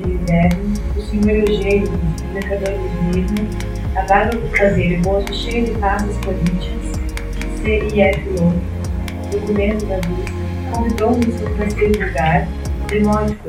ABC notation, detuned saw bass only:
X:1
M:4/4
L:1/16
Q:"Swing 16ths" 1/4=126
K:Fphr
V:1 name="Detuned saw bass" clef=bass
F,,,6 A,,,8- A,,,2- | A,,,2 C,,4 A,,,8- A,,,2- | A,,,2 E,,,4 G,,,8- G,,,2- | G,,,2 B,,,4 G,,,4 G,,,4- G,,, E,,, |
D,,6 F,,8- F,,2- | F,,2 A,,,4 F,,8- F,,2- | F,,2 A,,,4 D,,8- D,,2 |]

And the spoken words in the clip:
de inverno, o senhor Eugênio, mercador de Esmirna, a barba do caseiro moço cheio de passas coríntias, CIF Londres, documentos à vista, convidou-me em seu francês lugar, demótico,